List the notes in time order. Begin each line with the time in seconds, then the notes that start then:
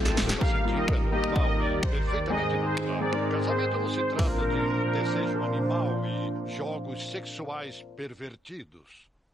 Already playing: F3 A3 C4 F4 G4 A4
0.05 C4 G4 A4, snare, closed hi-hat, shaker
0.17 D1 C4 G4 A4, snare, open hi-hat, shaker
0.29 muted clean electric guitar stroke, snare, closed hi-hat, shaker
0.41 D#2 D#3 G3 A#3 D#4 G4 A#4 F5, kick
0.65 G3 A#3 D#4 F4
0.76 D#5
0.88 finger snap, kick
1.12 G3 A#3 D#4 G4 D#5
1.24 finger snap
1.35 D#5, kick
1.59 D5
1.83 C5, finger snap, kick
2.06 D5
2.30 G#2 G#3 C4 D#4 G#4 D#5
2.66 C5
2.77 finger snap
3.01 G#3 C4 D#4 G#4 D5
3.13 G#3 C4 D#4 A#4, finger snap
3.48 C5
3.96 C5
4.17 A#2 F3 A#3 C4 D4 A#4 C5, kick, floor tom, open hi-hat
4.21 F4